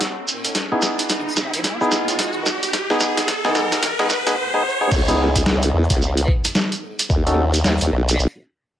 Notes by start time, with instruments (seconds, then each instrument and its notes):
Already playing: riser
0.01 snare, closed hi-hat, shekere
0.28 shekere
0.44 closed hi-hat, shekere
0.55 snare, closed hi-hat, shekere
0.72 clav B3 D#4 E4 G#4
0.82 snare, shekere
0.99 closed hi-hat, shekere
1.09 snare, closed hi-hat, shekere
1.36 snare, shekere
1.53 closed hi-hat, shekere
1.64 snare, closed hi-hat, shekere
1.81 clav B3 D#4 E4 G#4
1.92 snare, shekere
2.08 closed hi-hat, shekere
2.19 snare, closed hi-hat, shekere
2.46 snare, shekere
2.63 closed hi-hat, shekere
2.73 snare, closed hi-hat, shekere
2.90 clav B3 D#4 G#4, snare
3.00 snare, shekere
3.17 snare, closed hi-hat, shekere
3.28 snare, closed hi-hat, shekere
3.45 clav B3 D#4 G#4, snare
3.55 snare, shekere
3.72 snare, closed hi-hat, shekere
3.83 snare, closed hi-hat, shekere
3.99 clav B3 D#4 G#4, snare
4.10 snare, shekere
4.27 clav B3 D#4 G#4, snare, closed hi-hat, shekere
4.54 clav B3 D#4 G#4
4.81 clav B3 D#4 G#4
4.91 wobble bass C#2, kick, crash, shekere
5.08 clav B3 D#4 E4 G#4, closed hi-hat, shekere
5.36 kick, closed hi-hat, shekere
5.46 snare, shekere
5.62 closed hi-hat, shekere
5.73 wobble bass E2
5.90 wobble bass C#2, kick, closed hi-hat, shekere
6.02 shekere
6.17 closed hi-hat, shekere
6.28 kick
6.45 cross-stick, closed hi-hat, shekere
6.55 snare, shekere
6.72 closed hi-hat, shekere
6.99 closed hi-hat, shekere
7.10 wobble bass D#2, kick, shekere
7.27 clav C#4 D#4 F#4 A4, closed hi-hat, shekere
7.54 closed hi-hat, shekere
7.64 wobble bass D#2, snare, shekere
7.81 wobble bass D#2, closed hi-hat, shekere
7.92 wobble bass B1
8.09 closed hi-hat, shekere
8.19 wobble bass B1, shekere